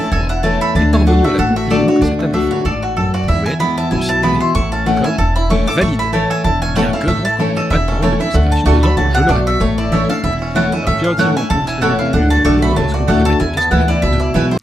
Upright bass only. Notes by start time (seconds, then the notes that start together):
0.12 E1
0.75 D2
1.38 A1
2.02 D2
2.65 A1
3.28 E2
3.92 B1
4.55 A1
5.18 E1
5.81 A1
6.44 E1
7.07 A1
7.71 E1
8.34 D2
8.65 D2
8.97 C#2
9.28 B1
9.60 A1
10.24 E1
10.87 A1
11.51 E1
12.14 D2
12.45 B1
12.77 C#2
13.08 D2
13.40 E2
13.71 D2
14.03 C#2
14.34 B1